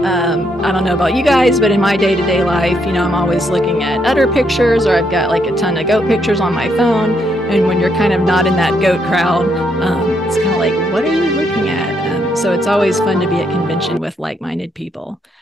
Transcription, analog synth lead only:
Already playing: F4
0.59 G4
1.29 F4
1.98 G4
2.68 F4
3.03 D4
3.38 A4
4.08 G4
4.43 F4
4.78 A4
5.47 G4
6.52 A#4
7.22 A4
7.56 A4
8.26 G4
9.31 A#4
10.01 A4
10.35 A4
11.05 G4
12.10 A#4
12.80 A4
13.15 G4
13.84 F4

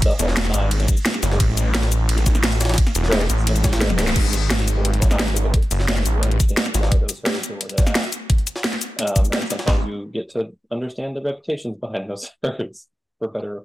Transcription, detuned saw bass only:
0.19 E1
0.54 G#1
1.23 F#1
1.40 A1
2.26 A1
2.95 E1
3.30 A1
4.16 G#1
5.02 G#1
5.71 F#1
6.05 A1
6.74 G#1
9.68 G#1

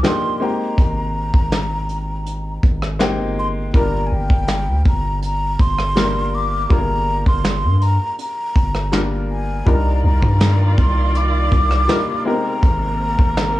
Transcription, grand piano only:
0.03 F3 A#3 D4 D#4 G4
0.40 G#3 A#3 C4 D#4 G4
2.99 G#3 A#3 C4 D#4 G4
3.73 G3 A#3 D4 F4 A#4
5.95 G3 A#3 D4 F4 A#4
6.70 G3 A#3 D4 F4 G#4
6.78 A#4
8.92 G3 A#3 D4 F4 A#4
9.66 G3 D4 D#4 F4 A#4
11.88 G3 D4 D#4 F4 A#4
12.25 G#3 B3 D#4 G4 A#4
12.32 C4

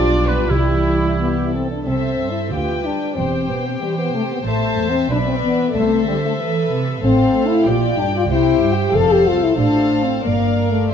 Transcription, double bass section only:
Already playing: B1
0.51 C2
1.87 C2
2.51 D2
3.17 E1
4.46 A1
5.11 B1
5.75 C2
7.03 A1
7.66 A#1
8.30 C2
8.93 F1
9.58 A1
10.24 G1

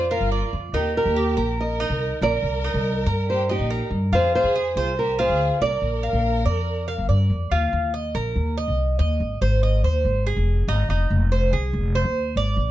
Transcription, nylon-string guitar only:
Already playing: C5
0.11 A#4
0.74 A#4
0.97 A#4
1.61 D#5
2.23 D5
3.30 C5
3.51 G4
4.15 C5
4.35 C5
4.77 G#4
4.99 A#4
5.20 C5
5.62 D5

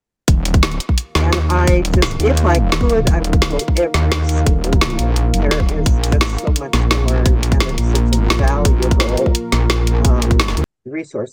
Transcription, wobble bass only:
0.28 D#1
1.15 D#2
1.67 D#1
2.20 D#2
2.72 D#1
3.07 D#1
3.94 D#2
4.46 D#1
4.99 A#1
5.34 F#1
5.51 D#1
5.86 A#1
6.73 A#1
7.26 A#1
7.78 A#1
8.30 A#1
8.65 A#1
9.52 A#1
10.05 A#1
10.57 D2

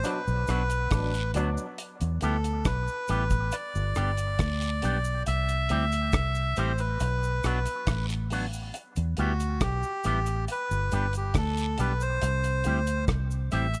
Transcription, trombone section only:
0.04 B2 F#3 D4
0.92 B2 F#3 D4
1.36 B2 F#3 D4

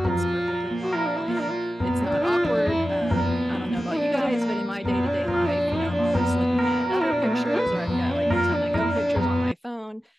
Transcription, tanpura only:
Already playing: A#2 F3 A#3
0.12 F3
0.70 A#3
1.27 A#3
1.85 A#2
2.44 F3
3.01 A#3
3.09 F3
3.68 A#3
4.26 A#3
4.83 A#2
5.40 F3
5.99 A#3
6.55 A#3
7.12 A#2
7.70 F3
8.26 A#3
8.84 A#3
9.40 A#2

